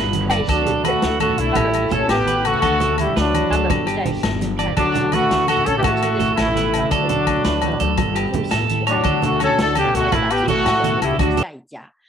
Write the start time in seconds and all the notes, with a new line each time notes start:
Already playing: G1 G3 D4 B4
0.04 low conga
0.13 D3, closed hi-hat, high conga, low conga
0.31 B4 D5, closed hi-hat, low agogo
0.40 low conga
0.48 D2 F#3 D4 F#4 A4, muted clean electric guitar stroke, kick, closed hi-hat, high conga, low agogo
0.66 F#4, closed hi-hat, low conga
0.84 A3 F#4 A4 B4, closed hi-hat, high conga, low conga, low agogo
0.93 low conga
1.02 D2 D4, snare, closed hi-hat
1.20 A2 A3 F#4 A4, closed hi-hat, high conga, low agogo
1.29 low conga
1.38 B1 A3 D4 E4 A4, closed hi-hat
1.55 A1 A2 G4, kick, closed hi-hat, high conga, low conga, low agogo
1.73 G3, closed hi-hat, low agogo
1.82 A3
1.91 A1 A3 C#4 A4 C#5, closed hi-hat, high conga, low conga
2.08 A1 A2 B3 G4 B4, snare, closed hi-hat, low agogo
2.18 low conga
2.27 B4, muted clean electric guitar stroke, closed hi-hat, high conga, low conga
2.44 C#3 A3 F#4 A4, closed hi-hat, low conga, low agogo
2.54 low conga
2.62 D2 D3 A3 D4 A4, kick, closed hi-hat, high conga, low agogo
2.80 D4 A4, closed hi-hat, low conga
2.98 G3 A3 E4 G4, closed hi-hat, high conga, low conga, low agogo
3.07 low conga
3.16 D2 D3 F#3 D4 F#4 B4, snare, closed hi-hat
3.34 E3, closed hi-hat, high conga, low agogo
3.50 D2 F#3 A4, closed hi-hat
3.70 G1 G3 D4 G4 B4, kick, closed hi-hat, high conga, low conga, low agogo
3.87 G4 B4, closed hi-hat, low agogo
4.05 G1 D4, closed hi-hat, high conga, low conga
4.23 G1 G3, snare, closed hi-hat, low agogo
4.33 low conga
4.41 F#3, snare, closed hi-hat, high conga, low conga
4.58 E3 D5, closed hi-hat, low agogo
4.68 low conga
4.77 D2 D3 F#3 A3 D4 F#4 A4, muted clean electric guitar stroke, kick, closed hi-hat, high conga, low agogo
4.95 F#4, closed hi-hat, low conga
5.12 A3 F#4 A4 B4, closed hi-hat, high conga, low conga, low agogo
5.22 low conga
5.31 D2 D4, snare, closed hi-hat
5.47 A2 A3 F#4 A4, closed hi-hat, high conga, low agogo
5.57 low conga
5.65 A#1 C#4 F#4 A4 C#5, closed hi-hat
5.77 G4 B4
5.82 A1 A2 A3 E4 F#4 A4, kick, closed hi-hat, high conga, low conga, low agogo
6.02 E4, closed hi-hat, low agogo
6.19 A1 A3 A4, closed hi-hat, high conga, low conga
6.35 A1 A2 A3 E4 A4, snare, closed hi-hat, low agogo
6.47 low conga
6.56 B2 B4, snare, closed hi-hat, high conga, low conga
6.73 C#3, closed hi-hat, low conga, low agogo
6.82 low conga
6.90 D2 D3 F#3 D4 F#4 A4, kick, closed hi-hat, high conga, low agogo
7.09 F#4 A4, closed hi-hat, low conga
7.27 A3, kick, closed hi-hat, high conga, low agogo
7.36 low conga
7.44 D2 D3 B4, snare, closed hi-hat
7.62 E3, closed hi-hat, high conga, low agogo
7.72 low conga
7.80 D2 F#3 A4, closed hi-hat, low conga
7.97 G1 G3, kick, closed hi-hat, high conga, low conga, low agogo
8.15 G4 B4, closed hi-hat, low agogo
8.33 G1 D4, closed hi-hat, high conga, low conga
8.51 A1 A2 A4, snare, closed hi-hat, low conga, low agogo
8.61 low conga
8.69 E4, closed hi-hat, high conga
8.79 low conga
8.87 F#3 A3 D4 F#4 C#5, closed hi-hat, low agogo
8.96 low conga
9.04 D2 D3 D4 F#4 A4, kick, closed hi-hat, high conga, low agogo
9.22 A3 D4 F#4 A4, closed hi-hat, low conga
9.40 A3 C#4 F#4 A4 C#5, closed hi-hat, high conga, low agogo
9.49 low conga
9.58 D2 D3 D4 A4 D5, snare, closed hi-hat
9.75 C#3 B3 G4 A4 B4, closed hi-hat, high conga, low agogo
9.85 low conga
9.94 D2 B2 A3 F#4 A4, closed hi-hat
10.12 A1 A2 A3 E4 A4 B4, kick, closed hi-hat, high conga, low conga, low agogo
10.30 B3 G4 B4, muted clean electric guitar stroke, closed hi-hat, low conga, low agogo
10.48 A1 A3 E4 F#4 A4, closed hi-hat, high conga, low conga
10.66 A2, snare, closed hi-hat, low agogo
10.84 B2 A4, closed hi-hat, high conga
11.01 C#2 C#3 G3 E4 G4, closed hi-hat, low agogo
11.11 low conga
11.19 D2 D3 F#3 D4 F#4 A4, kick, closed hi-hat, high conga, low agogo
11.37 A4, closed hi-hat, low conga